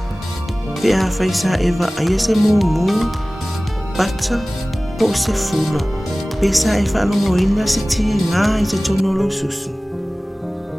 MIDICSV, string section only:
0, 0, Header, 1, 2, 480
1, 0, Start_track
1, 0, Tempo, 530973
1, 442, Time_signature, 4, 2, 24, 8
1, 8139, End_track
2, 0, Start_track
2, 0, Title_t, "String section"
2, 0, Program_c, 0, 48
2, 0, Note_on_c, 0, 72, 84
2, 0, Note_on_c, 0, 81, 79
2, 0, Note_on_c, 0, 86, 98
2, 0, Note_on_c, 0, 89, 77
2, 424, Note_off_c, 0, 81, 0
2, 425, Note_off_c, 0, 72, 0
2, 442, Note_on_c, 0, 70, 83
2, 443, Note_on_c, 0, 79, 78
2, 2327, Note_off_c, 0, 86, 0
2, 2343, Note_off_c, 0, 70, 0
2, 2363, Note_on_c, 0, 69, 87
2, 2364, Note_on_c, 0, 88, 92
2, 4263, Note_off_c, 0, 69, 0
2, 4264, Note_off_c, 0, 88, 0
2, 4287, Note_on_c, 0, 70, 85
2, 4288, Note_on_c, 0, 84, 96
2, 6166, Note_off_c, 0, 79, 0
2, 6166, Note_off_c, 0, 89, 0
2, 6185, Note_off_c, 0, 70, 0
2, 6186, Note_off_c, 0, 84, 0
2, 6199, Note_on_c, 0, 81, 77
2, 6200, Note_on_c, 0, 89, 80
2, 6202, Note_on_c, 0, 72, 85
2, 6202, Note_on_c, 0, 86, 94
2, 8101, Note_off_c, 0, 81, 0
2, 8103, Note_off_c, 0, 72, 0
2, 8139, Note_off_c, 0, 86, 0
2, 8139, Note_off_c, 0, 89, 0
2, 8139, End_track
0, 0, End_of_file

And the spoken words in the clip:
pe a whai sa ewa aia se mū mū, bata, po se fula, pesa e whaalongoina se ti ngā i te tono lo susu.